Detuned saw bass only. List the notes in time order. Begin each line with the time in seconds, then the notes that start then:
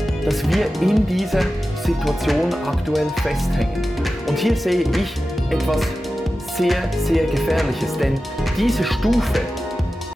0.08 G#1
0.44 D#2
0.97 G#1
1.32 D#1
1.54 F#1
1.63 G#1
1.85 F1
2.21 C2
2.73 F2
3.31 F1
3.61 G1
3.97 D2
4.85 C2
5.16 D2
5.38 C2
5.74 G1
6.26 G1
6.84 G#1
7.14 G#1
7.50 D#2
8.03 G#1
8.38 D#1
8.60 F#1
8.69 G#1
8.91 F1
9.27 C2
9.79 F2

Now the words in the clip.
dass wir in dieser Situation aktuell festhängen. Und hier sehe ich etwas sehr, sehr Gefährliches, denn diese Stufe